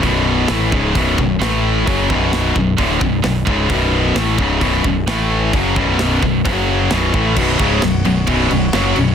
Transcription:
<<
  \new Staff \with { instrumentName = "Pipe organ" } { \time 4/4 \key a \mixolydian \tempo 4 = 131 r1 | r1 | r1 | r1 |
<b fis' cis''>1 | }
  \new Staff \with { instrumentName = "Distorted electric guitar" } { \clef bass \time 4/4 \key a \mixolydian <b,, fis, b,>4 <a, e a>8 <cis, gis, cis>8 <b,, fis, b,>8 <b,, fis,>8 <a, e a>4 | <fis, cis fis>8 <b,, fis, b,>4 <b,, fis,>8 <d, a, d>8 <b,, fis,>8 <b,, fis,>8 <cis, gis, cis>8 | <b,, fis, b,>4 <a, e a>8 <cis, gis, cis>8 <b,, fis, b,>8 <b,, fis,>8 <a, e a>4 | <fis, cis fis>8 <b,, fis, b,>4 <b,, fis,>8 <fis, cis fis>4 <b,, fis, b,>8 <a, e a>8 |
<b,, fis, b,>8 <cis, gis, cis>8 <b,, fis,>8 <b,, fis,>8 <b,, fis, b,>8 <b,, fis,>8 <fis, cis fis>8 <b,, fis,>8 | }
  \new Staff \with { instrumentName = "Distorted electric guitar" } { \clef bass \time 4/4 \key a \mixolydian <b,, fis, b,>4 <a, e a>8 <cis, gis, cis>8 <b,, fis, b,>8 <b,, fis,>8 <a, e a>4 | <fis, cis fis>8 <b,, fis, b,>4 <b,, fis,>8 <d, a, d>8 <b,, fis,>8 <b,, fis,>8 <cis, gis, cis>8 | <b,, fis, b,>4 <a, e a>8 <cis, gis, cis>8 <b,, fis, b,>8 <b,, fis,>8 <a, e a>4 | <fis, cis fis>8 <b,, fis, b,>4 <b,, fis,>8 <fis, cis fis>4 <b,, fis, b,>8 <a, e a>8 |
<b,, fis, b,>8 <cis, gis, cis>8 <b,, fis,>8 <b,, fis,>8 <b,, fis, b,>8 <b,, fis,>8 <fis, cis fis>8 <b,, fis,>8 | }
  \new Staff \with { instrumentName = "Distorted electric guitar" } { \clef bass \time 4/4 \key a \mixolydian r1 | r1 | r1 | r1 |
<b,, fis, b,>8 <cis, gis, cis>8 <b,, fis,>8 <b,, fis,>8 <b,, fis, b,>8 <b,, fis,>8 <fis, cis fis>8 <b,, fis,>8 | }
  \new Staff \with { instrumentName = "Picked electric bass" } { \clef bass \time 4/4 \key a \mixolydian b,,,4 a,,8 cis,,8 b,,,8 b,,,8 a,,4 | fis,,8 b,,,4 b,,,8 d,,8 b,,,8 b,,,8 cis,,8 | b,,,4 a,,8 cis,,8 b,,,8 b,,,8 a,,4 | fis,,8 b,,,4 b,,,8 fis,,4 b,,,8 a,,8 |
b,,,8 cis,,8 b,,,8 b,,,8 b,,,8 b,,,8 fis,,8 b,,,8 | }
  \new DrumStaff \with { instrumentName = "Drums" } \drummode { \time 4/4 <hho bd>4 <hho sn>8 bd8 <hho bd>8 bd8 <hho sn>4 | <hho bd>8 bd8 <hho sn>8 bd8 <hho bd>8 bd8 <hho sn>8 bd8 | <hho bd>4 <hho sn>8 bd8 <hho bd>8 bd8 <hho sn>4 | <hho bd>8 bd8 <hho sn>8 bd8 <hho bd>4 <hho sn>8 bd8 |
<cymc bd>8 <cymc bd>8 <cymc sn>8 cymc8 <cymc bd>8 cymc8 <cymc sn>8 cymc8 | }
>>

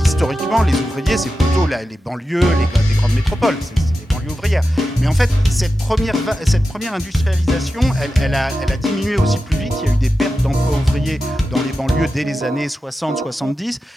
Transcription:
<<
  \new Staff \with { instrumentName = "Alto saxophone" } { \time 4/4 \key gis \dorian \tempo 4 = 89 g'2~ g'8 r4. | r1 | r1 | r1 |
r1 | }
  \new Staff \with { instrumentName = "Tonewheel organ" } { \time 4/4 \key gis \dorian dis16 r16 <g cis' fis'>16 <cis' fis'>16 r8 <g cis' fis'>16 r16 <cis' fis'>8 r4 <g cis' fis'>8 | r1 | r1 | <cis gis>16 r16 <dis' eis'>16 r8. <ais b dis' eis'>16 r16 <cis gis>16 <ais b dis' eis'>16 <dis' eis'>16 r16 <cis gis>16 r16 <ais b dis' eis'>16 <dis' eis'>16 |
<cis gis>16 r16 <dis' eis'>16 r8. <ais b dis' eis'>16 r16 <cis gis>16 <ais b dis' eis'>16 <dis' eis'>16 r8 <ais b dis' eis'>16 r16 <cis gis>16 | }
  \new Staff \with { instrumentName = "Fingered electric bass" } { \clef bass \time 4/4 \key gis \dorian dis,16 r8 dis,16 r4 dis,8 r4 dis,8 | gis,,8. r8. dis,16 r8. dis,8 r16 b,,16 fis,,16 g,,16 | gis,,8. r8. gis,,16 r8. dis,8 cis,16 r16 bis,,16 r16 | cis,8. r8. gis,16 r8. gis,,8 r16 b,,16 b,,16 bis,,16 |
cis,8. r8. cis,16 r2 r16 | }
  \new DrumStaff \with { instrumentName = "Drums" } \drummode { \time 4/4 <hh bd>16 hh16 hh16 hh16 <hh sn>16 hh16 <hh bd>16 <hh sn>16 <cymc bd sn>4 r8 <cymc bd sn>8 | <cymc bd>16 hh16 hh16 <hh bd>16 sn16 hh16 <hh bd>16 hh16 <hh bd>16 hh16 hh16 hh16 sn16 hh16 hho16 <hh sn>16 | <hh bd>16 hh16 hh16 <hh bd>16 sn16 hh16 <hh bd>16 hh16 hh16 hh16 <hh bd>16 hh16 sn16 hh16 <hho bd>16 <hh sn>16 | <hh bd>16 hh16 hh16 <hh bd>16 sn16 hh16 <hh bd>16 hh16 <hh bd>16 hh16 hh16 hh16 sn16 hh16 hho16 <hh sn>16 |
<hh bd>16 hh16 hh16 <hh bd>16 sn16 hh16 <hh bd>16 hh16 r4 r4 | }
>>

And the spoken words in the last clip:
Historiquement, les ouvriers, c'est plutôt les banlieues, les, des grandes métropoles, c'est, les banlieues ouvrières. Mais en fait, cette première, cette première industrialisation, elle, a, diminué aussi plus vite. Il y a eu des pertes d'emplois ouvriers dans les banlieues dès les années 60-70.